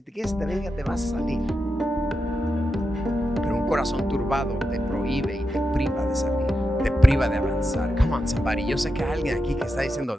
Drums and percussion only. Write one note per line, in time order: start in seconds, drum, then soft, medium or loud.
0.24 kick medium
0.86 kick medium
1.49 kick medium
2.11 kick medium
2.11 cross-stick medium
2.74 kick medium
3.36 kick medium
3.99 kick medium
4.61 kick medium
4.61 cross-stick medium
5.24 kick medium
5.87 kick loud
6.49 kick loud
7.11 kick medium
7.11 cross-stick medium
7.74 kick medium
8.37 kick medium
8.99 kick loud
9.62 kick medium
9.62 cross-stick medium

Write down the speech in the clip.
te quieres te venga, te vas a salir. Pero un corazón turbado te prohíbe y te priva de salir, te priva de avanzar. Come on, somebody. Yo sé que hay alguien aquí que está diciendo,